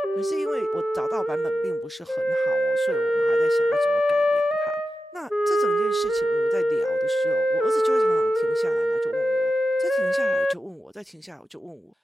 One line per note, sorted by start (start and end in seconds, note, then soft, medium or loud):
0.05 0.47 G4 medium
0.46 1.28 A4 medium
1.26 1.82 A#4 medium
2.09 2.93 C5 medium
2.92 3.74 A#4 medium
3.72 4.53 D5 medium
4.51 4.92 D#5 medium
5.31 6.10 G#4 medium
6.09 6.86 A#4 medium
6.85 7.62 C5 medium
7.61 8.38 A4 medium
8.36 9.12 A#4 medium
9.13 9.92 C5 medium
9.90 10.54 C#5 medium